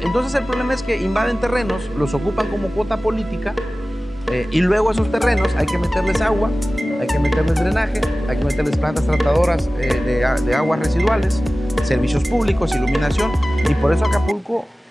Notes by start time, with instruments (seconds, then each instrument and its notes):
Already playing: sub bass F#1, synth keys A3 F#4 E5, analog synth pad A3 C#4 E4 F#4 C#5, synth texture E4 E5
0.05 synth pluck B5
0.52 synth pluck B5, cross-stick
1.16 synth keys A3, synth pluck C#6
1.23 synth keys F#4 E5, analog synth pad B4
1.70 cross-stick
2.40 cross-stick
3.57 cross-stick
4.28 cross-stick
4.94 synth keys A3 D4, kick
4.98 analog synth pad B3 D4 F#4 A4, synth keys C#5
5.22 sub bass B1, synth pluck F#5, open hi-hat, shaker
5.37 claves
5.45 cross-stick
5.60 kick, shaker
5.66 synth keys A3 D4, synth pluck B5, open hi-hat, shaker
5.70 synth keys C#5
5.84 sub bass F#1, kick, shaker
5.92 synth pluck A5
6.07 claves
6.13 synth keys A3 D4, kick, cross-stick, open hi-hat, shaker
6.17 synth keys D5
6.27 synth keys A3 D4
6.35 synth keys D5
6.62 open hi-hat, shaker
6.78 claves, shaker
6.82 synth keys A3 D4
6.90 synth keys C#5
7.09 sub bass B1, synth pluck A5, open hi-hat, shaker
7.25 claves
7.32 cross-stick
7.48 kick, shaker
7.54 synth keys A3 D4 C#5, synth pluck F#5, open hi-hat, shaker
7.71 sub bass F#1, kick, shaker
7.95 open hi-hat
8.01 synth keys A3 D4, kick, cross-stick, open hi-hat, shaker
8.05 synth keys D5
8.15 synth keys A3 D4
8.23 synth keys D5
8.42 kick
8.50 open hi-hat, claves, shaker
8.66 synth keys A3, shaker
8.73 synth keys D4, analog synth pad B4, kick
8.77 synth keys C#5
8.97 sub bass B1, open hi-hat, shaker
9.13 claves
9.20 cross-stick
9.35 kick, shaker
9.42 synth keys A3 D4, open hi-hat, shaker
9.46 synth keys C#5
9.59 sub bass F#1, kick, shaker
9.83 claves
9.88 synth keys A3 D4, kick, cross-stick, open hi-hat, shaker
9.92 synth keys D5
10.01 synth keys A3
10.06 synth keys D4 D5
10.37 open hi-hat, shaker
10.53 synth keys A3, claves, shaker
10.60 synth keys D4 C#5
10.84 sub bass B1, open hi-hat, shaker
11.00 claves
11.07 cross-stick
11.23 kick, shaker
11.29 synth keys A3 D4 C#5, open hi-hat, shaker
11.46 sub bass F#1, kick, shaker
11.70 open hi-hat
11.76 sub bass B1, synth keys A3 D4 D5, kick, cross-stick, open hi-hat, shaker
11.89 synth keys A3
11.93 synth keys D4 D5
12.01 sub bass A1
12.17 kick
12.25 sub bass F#1, open hi-hat, claves, shaker
12.41 synth keys A3, shaker
12.48 analog synth pad A3 C#4 E4, synth texture B3 B4, synth keys F#4, kick
12.52 synth keys E5
12.72 sub bass F#1, synth pluck F#5, open hi-hat, shaker
12.87 claves
12.95 cross-stick
13.11 kick, shaker
13.16 synth keys A3 F#4, synth pluck B5, open hi-hat, shaker
13.21 synth keys E5
13.34 sub bass C#2, kick, shaker
13.43 synth pluck B5
13.58 claves
13.63 synth keys A3 F#4, kick, cross-stick, open hi-hat, shaker
13.68 synth keys F#5
13.77 synth keys A3
13.81 synth keys F#4 F#5
14.05 synth pluck B5
14.13 open hi-hat, shaker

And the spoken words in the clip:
Entonces el problema es que invaden terrenos, los ocupan como cuota política eh, y luego esos terrenos hay que meterles agua, hay que meterles drenaje, hay que meterles plantas tratadoras de, de, aguas residuales, servicios públicos, iluminación y por eso Acapulco